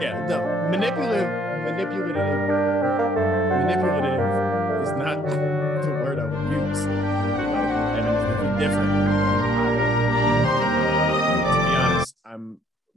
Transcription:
Already playing: A2 F3 F4 A4 C5
0.11 A2 F3 A3 C5 D#5
0.28 F3 C5 D#5
0.45 D4 C5 D#5
0.62 F4 C5 D#5
0.78 C4 G4 C5 D#5
0.95 A#3 F4 C5 D#5
1.12 A#2 F3 A#3 F4 A#4 D5
1.30 A#4 D5
1.47 A#4 D5
1.63 D4 A#4 D5
1.80 D4 A#4 D5
1.97 A#4 D5
2.14 G2 G3 A#4 D5
2.32 A#3 A#4 D5
2.48 D4 G4 A#4 D5
2.65 D4 A#4 D5
2.81 C4 G4 A#4 D5
2.98 A#3 A#4 D5
3.15 F#2 F#3 A3 A4 C5 D5
3.32 A3 C5 D5
3.48 F#4 C5 D5
3.65 A4 C5 D5
3.82 D4 A4 C5 D5
4.00 C4 A4 C5 D5
4.17 G2 G3 A#3 G4 A#4 D5
4.33 G3 A#4 D5
4.50 F3 A#4 D5
4.68 A3 G4 A#4 D5
4.86 D#3 G3 A#4 D5
5.03 D4 A#4 D5
5.23 D3 F#3 F#4 A4 D5
5.41 D4 A4 D5
5.59 A4 D5
5.76 C5 D5
5.95 D5 D6
6.13 G2 A#4 D5
6.18 A#3 D4
6.27 D4 D5
6.31 G1 G2 A#3 D4 A#4 C5
6.48 A#3 C4 G4 C5
6.66 D4 A#4 D5
6.86 A#3 G4
7.01 D4 G4 G5
7.18 A2 A#3 G4
7.23 C4
7.27 D4
7.31 C4 D5 F#5
7.36 A1 A2 A3 D4 F#4 A4 C5
7.52 C4 G4 G5
7.57 F#4
7.69 A3 D4 F#4 F#5
7.91 C4 F#4
8.04 A3 D4 C5 D5
8.22 G2 C4 F#4
8.26 A#3
8.30 D4
8.35 D5
8.39 G1 G2 A#3 D4 A#4
8.56 A#3 F4 G4 F5
8.73 D4 G4 D5 G5
8.91 A#3 G4
9.06 D4 A#4 C5 C6
9.24 A#2 A#3 G4
9.29 A#3
9.33 G4
9.38 G4 D5
9.42 A#1 A#2 G3 D4 G4 A#4 A#5
9.60 A#3 A#4
9.76 D4 G4 A#4 A#5
9.92 A#3 A#4
10.10 D4 G4 A#4 D5 A#5
10.25 D#3 A#3 A#4
10.30 C4
10.34 G4
10.39 C5
10.44 D#2 A#3 C4 G4 C5 C6
10.60 C4 A#4 A#5
10.77 A#3 G4 D#5
10.96 C4 A#4
11.10 A#3 G4 D#5 D#6
11.27 F3 C4 A#4
11.32 C4
11.36 F4
11.40 A4 D6
11.45 F1 F2 A3 A4 D5 D6
11.63 C4 C5
11.78 A3 A4 C5
11.95 C4 C5

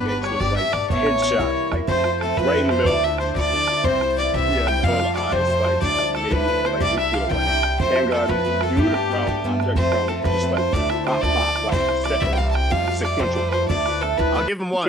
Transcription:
Already playing: G1 G3 B3 D4 G4
0.07 B4
0.23 G3 B3 D4 G4 C#5, bodhran
0.39 G1 G3 B3 D4 G4 D5, bodhran
0.56 E5
0.73 G#1 B3 D4 G4 D5, bodhran
0.90 A1 A2 E3 B3 C#4 E4 C#5, bodhran
0.99 bodhran
1.07 bodhran
1.22 E3 B3 C#4 E4, bodhran
1.39 C2 C3 E3 G3 A#3 E4, bodhran
1.72 E2 G3 A#3 E4, bodhran
1.87 F2 F3 A3 C4 F4 C5, bodhran
2.04 A3 C4 F4, bodhran
2.20 F3 A3 A4, bodhran
2.24 C4 F4
2.36 F2 A3 C4 F4 B4, bodhran
2.40 F3
2.53 F3 A3 C4, bodhran
2.57 F4
2.69 C4 F4 C5, bodhran
2.74 A3
2.85 D2 A2 F3 A3 D4 E4 D5, bodhran
3.04 F3 A3 D4 E4 E5
3.18 F3 A3 D4 C5, bodhran
3.23 E4
3.35 D2 A2 F3 A3 D4 E4 D5, bodhran
3.52 F3 A3 D4 E4, bodhran
3.68 F3 A3 D4 E4, bodhran
3.84 C2 C3 E3 G3 C4 E4 C5, bodhran
4.01 G3 C4 E4, bodhran
4.17 E3 G3 C4 E4 D5
4.34 C2 C3 E3 G3 C4 E4 E5, bodhran
4.51 E3 G3 C4 E4, bodhran
4.66 G3 C4 E4 G5, bodhran
4.83 F2 C3 F3 G3 A3 F4 F5, bodhran
4.99 F3 G3 A3 F4, bodhran
5.15 F3 G3 A3 F4 D5, bodhran
5.31 F2 C3 F3 G3 A3 F4 C5, bodhran
5.47 F3 G3 A3 F4, bodhran
5.65 F3 G3 A3 F4, bodhran
5.81 D2 A2 F3 A3 D4 E4 D5, bodhran
5.97 F3 A3 D4 E4, bodhran
6.14 F3 A3 D4 E4 A4, bodhran
6.30 D2 A2 F3 A3 D4 E4 B4, bodhran
6.48 F3 A3 D4 E4, bodhran
6.60 E4 B4
6.64 F3 A3 D4 C5, bodhran
6.80 C2 C3 E3 G3 D4 E4 D5, bodhran
6.96 G3 D4 E4 E5, bodhran
7.13 E3 G3 D4 E4 F5, bodhran
7.28 C2 C3 E3 G3 D4 E4 G5, bodhran
7.46 E3 G3 D4 E4, bodhran
7.62 G3 D4 E4, bodhran
7.79 F2 F3 A3 C4 F4 C5, bodhran
7.94 A3 C4 F4, bodhran
8.11 F3 A3 C4 F4 A4, bodhran
8.28 F2 F3 A3 C4 F4 B4, bodhran
8.45 F3 A3 C4 F4, bodhran
8.61 A3 C4 F4 A4, bodhran
8.77 G2 G3 A3 B3 D4 G4, bodhran
8.94 A3 B3 D4, bodhran
9.11 G3 A3 B3 D4
9.27 G2 G3 A3 B3 D4, bodhran
9.43 G3 A3 B3 D4, bodhran
9.60 A3 B3 D4, bodhran
9.75 F2 F3 A3 C4 F4 C5, bodhran
9.92 A3 C4 F4, bodhran
10.07 F3 A3 C4 F4 A4, bodhran
10.24 F2 F3 A3 C4 F4 B4, bodhran
10.41 F3 A3 C4 F4, bodhran
10.56 A3 F4 C5, bodhran
10.60 C4
10.73 D2 A2 F3 A3 D4 E4 D5, bodhran
10.89 F3 A3 D4 E4 E5, bodhran
11.06 F3 A3 D4 E4 C5, bodhran
11.21 D2 A2 F3 A3 D4 E4 D5, bodhran
11.38 F3 A3 D4 E4, bodhran
11.56 F3 A3 D4 E4, bodhran
11.71 C2 C3 E3 G3 C4 E4 C5, bodhran
11.89 G3 C4 E4, bodhran
12.04 E3 G3 C4 E4 D5, bodhran
12.20 C2 C3 E3 G3 C4 E4 E5, bodhran
12.34 E3 F5 G5
12.38 G3 C4 E4, bodhran
12.51 E4 G5 A5
12.55 G3 C4, bodhran
12.70 F2 C3 F3 G3 A3 F4 F5, bodhran
12.87 F3 G3 A3 F4, bodhran
13.03 F3 G3 A3 F4 D5, bodhran
13.19 F2 C3 F3 G3 A3 F4 C5, bodhran
13.33 F3 G3 A3 C5 D5, bodhran
13.38 F4
13.49 A3 F4 B4 C5, bodhran
13.53 F3 G3
13.69 D2 A2 F3 A3 D4 E4 D5, bodhran
13.85 F3 A3 D4 E4 B4, bodhran
14.01 F3 A3 D4 E4 A4, bodhran
14.18 D2 A2 F3 A3 D4 E4 B4, bodhran
14.34 F3 A3 D4 E4 B4, bodhran

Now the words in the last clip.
gangsters like headshot, like right in the middle Yeah, no. of the eyes, like from maybe like eight feet away. Handgun, dude in front, object in front of and just like bop, bop, like set, like sequential. I'll give him You one.